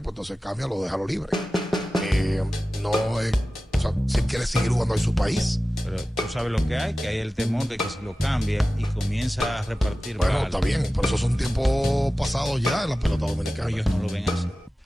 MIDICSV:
0, 0, Header, 1, 4, 480
1, 0, Start_track
1, 0, Tempo, 809717
1, 1257, Time_signature, 4, 2, 24, 8
1, 8705, End_track
2, 0, Start_track
2, 0, Title_t, "Fingered electric bass"
2, 0, Program_c, 0, 33
2, 1258, Note_on_c, 0, 32, 88
2, 2195, Note_off_c, 0, 32, 0
2, 2219, Note_on_c, 0, 29, 90
2, 2335, Note_off_c, 0, 29, 0
2, 2349, Note_on_c, 0, 36, 78
2, 2563, Note_off_c, 0, 36, 0
2, 2701, Note_on_c, 0, 35, 92
2, 2914, Note_off_c, 0, 35, 0
2, 2941, Note_on_c, 0, 33, 82
2, 3155, Note_off_c, 0, 33, 0
2, 3179, Note_on_c, 0, 34, 94
2, 3876, Note_off_c, 0, 34, 0
2, 3900, Note_on_c, 0, 39, 82
2, 4230, Note_off_c, 0, 39, 0
2, 4378, Note_on_c, 0, 46, 72
2, 4593, Note_off_c, 0, 46, 0
2, 4860, Note_on_c, 0, 31, 78
2, 5074, Note_off_c, 0, 31, 0
2, 5099, Note_on_c, 0, 32, 98
2, 6036, Note_off_c, 0, 32, 0
2, 6061, Note_on_c, 0, 29, 93
2, 6176, Note_off_c, 0, 29, 0
2, 6299, Note_on_c, 0, 36, 72
2, 6514, Note_off_c, 0, 36, 0
2, 6538, Note_on_c, 0, 35, 86
2, 6777, Note_off_c, 0, 35, 0
2, 6777, Note_on_c, 0, 33, 77
2, 6993, Note_off_c, 0, 33, 0
2, 7018, Note_on_c, 0, 34, 84
2, 7715, Note_off_c, 0, 34, 0
2, 7739, Note_on_c, 0, 39, 73
2, 8167, Note_off_c, 0, 39, 0
2, 8218, Note_on_c, 0, 42, 66
2, 8433, Note_off_c, 0, 42, 0
2, 8457, Note_on_c, 0, 41, 80
2, 8573, Note_off_c, 0, 41, 0
2, 8705, End_track
3, 0, Start_track
3, 0, Title_t, "Muted fingered electric bass strokes"
3, 4271, Note_on_c, 9, 29, 39
3, 4330, Note_off_c, 9, 29, 0
3, 6188, Note_on_c, 9, 29, 41
3, 6248, Note_off_c, 9, 29, 0
3, 8705, End_track
4, 0, Start_track
4, 0, Title_t, "Drums"
4, 786, Note_on_c, 9, 38, 64
4, 845, Note_off_c, 9, 38, 0
4, 915, Note_on_c, 9, 38, 73
4, 974, Note_off_c, 9, 38, 0
4, 1025, Note_on_c, 9, 38, 78
4, 1084, Note_off_c, 9, 38, 0
4, 1155, Note_on_c, 9, 38, 85
4, 1214, Note_off_c, 9, 38, 0
4, 1255, Note_on_c, 9, 42, 76
4, 1257, Note_on_c, 9, 36, 102
4, 1315, Note_off_c, 9, 42, 0
4, 1316, Note_off_c, 9, 36, 0
4, 1497, Note_on_c, 9, 42, 70
4, 1557, Note_off_c, 9, 42, 0
4, 1621, Note_on_c, 9, 42, 50
4, 1680, Note_off_c, 9, 42, 0
4, 1734, Note_on_c, 9, 42, 74
4, 1744, Note_on_c, 9, 37, 87
4, 1793, Note_off_c, 9, 42, 0
4, 1803, Note_off_c, 9, 37, 0
4, 1866, Note_on_c, 9, 42, 28
4, 1925, Note_off_c, 9, 42, 0
4, 1975, Note_on_c, 9, 42, 65
4, 1977, Note_on_c, 9, 36, 83
4, 2034, Note_off_c, 9, 42, 0
4, 2036, Note_off_c, 9, 36, 0
4, 2105, Note_on_c, 9, 42, 50
4, 2165, Note_off_c, 9, 42, 0
4, 2212, Note_on_c, 9, 42, 69
4, 2219, Note_on_c, 9, 36, 75
4, 2272, Note_off_c, 9, 42, 0
4, 2278, Note_off_c, 9, 36, 0
4, 2458, Note_on_c, 9, 36, 76
4, 2464, Note_on_c, 9, 42, 67
4, 2518, Note_off_c, 9, 36, 0
4, 2523, Note_off_c, 9, 42, 0
4, 2587, Note_on_c, 9, 42, 39
4, 2646, Note_off_c, 9, 42, 0
4, 2698, Note_on_c, 9, 42, 86
4, 2705, Note_on_c, 9, 37, 101
4, 2757, Note_off_c, 9, 42, 0
4, 2764, Note_off_c, 9, 37, 0
4, 2944, Note_on_c, 9, 42, 62
4, 3003, Note_off_c, 9, 42, 0
4, 3066, Note_on_c, 9, 42, 43
4, 3067, Note_on_c, 9, 36, 81
4, 3126, Note_off_c, 9, 42, 0
4, 3127, Note_off_c, 9, 36, 0
4, 3179, Note_on_c, 9, 42, 78
4, 3239, Note_off_c, 9, 42, 0
4, 3420, Note_on_c, 9, 42, 65
4, 3479, Note_off_c, 9, 42, 0
4, 3544, Note_on_c, 9, 42, 49
4, 3603, Note_off_c, 9, 42, 0
4, 3657, Note_on_c, 9, 42, 75
4, 3668, Note_on_c, 9, 37, 86
4, 3717, Note_off_c, 9, 42, 0
4, 3727, Note_off_c, 9, 37, 0
4, 3787, Note_on_c, 9, 42, 29
4, 3846, Note_off_c, 9, 42, 0
4, 3898, Note_on_c, 9, 42, 66
4, 3899, Note_on_c, 9, 36, 92
4, 3957, Note_off_c, 9, 42, 0
4, 3959, Note_off_c, 9, 36, 0
4, 4027, Note_on_c, 9, 42, 51
4, 4087, Note_off_c, 9, 42, 0
4, 4135, Note_on_c, 9, 42, 70
4, 4194, Note_off_c, 9, 42, 0
4, 4384, Note_on_c, 9, 42, 67
4, 4443, Note_off_c, 9, 42, 0
4, 4506, Note_on_c, 9, 42, 39
4, 4565, Note_off_c, 9, 42, 0
4, 4618, Note_on_c, 9, 42, 83
4, 4625, Note_on_c, 9, 37, 104
4, 4678, Note_off_c, 9, 42, 0
4, 4684, Note_off_c, 9, 37, 0
4, 4864, Note_on_c, 9, 42, 64
4, 4924, Note_off_c, 9, 42, 0
4, 4986, Note_on_c, 9, 42, 43
4, 5045, Note_off_c, 9, 42, 0
4, 5097, Note_on_c, 9, 42, 78
4, 5099, Note_on_c, 9, 36, 106
4, 5156, Note_off_c, 9, 42, 0
4, 5158, Note_off_c, 9, 36, 0
4, 5236, Note_on_c, 9, 37, 30
4, 5295, Note_off_c, 9, 37, 0
4, 5338, Note_on_c, 9, 42, 68
4, 5397, Note_off_c, 9, 42, 0
4, 5461, Note_on_c, 9, 42, 48
4, 5520, Note_off_c, 9, 42, 0
4, 5573, Note_on_c, 9, 42, 78
4, 5583, Note_on_c, 9, 37, 91
4, 5632, Note_off_c, 9, 42, 0
4, 5643, Note_off_c, 9, 37, 0
4, 5704, Note_on_c, 9, 42, 29
4, 5763, Note_off_c, 9, 42, 0
4, 5816, Note_on_c, 9, 42, 72
4, 5817, Note_on_c, 9, 36, 85
4, 5875, Note_off_c, 9, 42, 0
4, 5877, Note_off_c, 9, 36, 0
4, 5946, Note_on_c, 9, 42, 53
4, 6005, Note_off_c, 9, 42, 0
4, 6054, Note_on_c, 9, 42, 70
4, 6059, Note_on_c, 9, 36, 71
4, 6113, Note_off_c, 9, 42, 0
4, 6118, Note_off_c, 9, 36, 0
4, 6298, Note_on_c, 9, 36, 83
4, 6303, Note_on_c, 9, 42, 63
4, 6358, Note_off_c, 9, 36, 0
4, 6363, Note_off_c, 9, 42, 0
4, 6427, Note_on_c, 9, 42, 40
4, 6487, Note_off_c, 9, 42, 0
4, 6538, Note_on_c, 9, 42, 81
4, 6545, Note_on_c, 9, 37, 100
4, 6597, Note_off_c, 9, 42, 0
4, 6604, Note_off_c, 9, 37, 0
4, 6784, Note_on_c, 9, 42, 63
4, 6844, Note_off_c, 9, 42, 0
4, 6907, Note_on_c, 9, 36, 89
4, 6907, Note_on_c, 9, 42, 43
4, 6966, Note_off_c, 9, 36, 0
4, 6966, Note_off_c, 9, 42, 0
4, 7017, Note_on_c, 9, 42, 78
4, 7076, Note_off_c, 9, 42, 0
4, 7259, Note_on_c, 9, 42, 70
4, 7318, Note_off_c, 9, 42, 0
4, 7382, Note_on_c, 9, 42, 47
4, 7442, Note_off_c, 9, 42, 0
4, 7497, Note_on_c, 9, 42, 75
4, 7507, Note_on_c, 9, 37, 89
4, 7556, Note_off_c, 9, 42, 0
4, 7566, Note_off_c, 9, 37, 0
4, 7738, Note_on_c, 9, 36, 87
4, 7739, Note_on_c, 9, 42, 63
4, 7798, Note_off_c, 9, 36, 0
4, 7798, Note_off_c, 9, 42, 0
4, 7868, Note_on_c, 9, 42, 48
4, 7927, Note_off_c, 9, 42, 0
4, 7976, Note_on_c, 9, 42, 70
4, 8035, Note_off_c, 9, 42, 0
4, 8218, Note_on_c, 9, 36, 80
4, 8225, Note_on_c, 9, 42, 65
4, 8277, Note_off_c, 9, 36, 0
4, 8284, Note_off_c, 9, 42, 0
4, 8347, Note_on_c, 9, 42, 38
4, 8407, Note_off_c, 9, 42, 0
4, 8459, Note_on_c, 9, 42, 85
4, 8466, Note_on_c, 9, 37, 106
4, 8518, Note_off_c, 9, 42, 0
4, 8525, Note_off_c, 9, 37, 0
4, 8705, End_track
0, 0, End_of_file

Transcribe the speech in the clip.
pues entonces cámbialo, déjalo libre. Eh, no es, o sea, si él quiere seguir jugando en su país. Pero tú sabes lo que hay, que hay el temor de que si lo cambia y comienza a repartir. Bueno, balas, está bien, pero esos son tiempos pasados ya en la pelota dominicana. pero ellos no lo ven así.